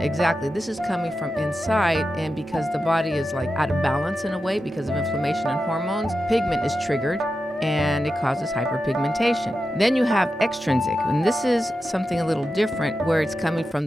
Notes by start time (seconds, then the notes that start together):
Already playing: D2 A2 E5
0.19 D5, tabla na, tabla ge
0.78 F5, tabla ke
1.06 F5, tabla te
1.11 E5
1.35 D5, tabla tin, tabla ge
1.63 E5 F5, tabla tin, tabla ge
1.93 D5, tabla na, tabla ge
2.52 A5, tabla ke
2.56 F5
2.82 E5 F5, tabla te
3.11 D5, tabla tin, tabla ge
3.41 E5, tabla tin, tabla ge
3.68 D2 A2 D5, tabla tin, tabla ge
4.29 tabla te
4.43 tabla te
4.58 tabla ke
4.72 tabla te
4.88 E5, tabla tin, tabla ge
5.18 F5
5.46 F5, tabla na
5.58 E5
6.04 A5, tabla tin, tabla ge
6.09 F5
6.62 tabla tin, tabla ge
6.93 E5
7.20 D5, tabla na
7.51 E5
7.78 tabla tin, tabla ge
8.07 F5, tabla na
8.22 tabla ke
8.37 F5, tabla tin
8.42 E5
8.65 E5, tabla na
8.73 D5
8.95 F5, tabla na
9.24 tabla na
9.53 E5, tabla tin
9.83 D5
10.11 tabla na
10.40 tabla na
10.68 A5, tabla tin, tabla ge
10.98 tabla na
11.26 F5, tabla na
11.84 F5, tabla te
11.99 tabla te
12.14 tabla ke
12.29 tabla te
12.36 F5
12.43 E5, tabla te
12.58 tabla te
12.72 tabla ke
12.86 tabla te
12.99 D2 A2 D5, tabla tin, tabla ge
13.58 tabla te